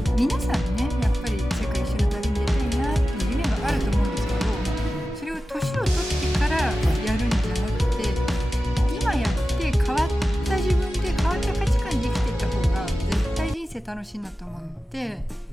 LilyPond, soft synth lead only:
\new Staff \with { instrumentName = "Soft synth lead" } { \time 4/4 \key a \major \tempo 4 = 124 b'8 r16 b'8 r16 b'8. r4 cis''8 r16 | gis'8 r16 gis'8 r16 gis'8. r4 gis'8 r16 | b'8 r16 b'8 r16 b'8. r4 cis''8 r16 | fis'8 r16 fis'8 r16 fis'8. r4 a'8 r16 |
b'8 r16 b'8 r16 b'8. r4 cis''8 r16 | gis'8 r16 gis'8 r16 gis'8. r4 gis'8 r16 | b'8 r16 b'8 r16 b'8. r4 cis''8 r16 | }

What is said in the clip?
皆さんねやっぱり世界一周の旅に出たいなっていう夢はあると思うんですけど、うんうんそれを年を取ってからはい。やるんじゃなくて、今やって変わった自分で変わった価値観で生きていった方が絶対人生楽しいなと思って、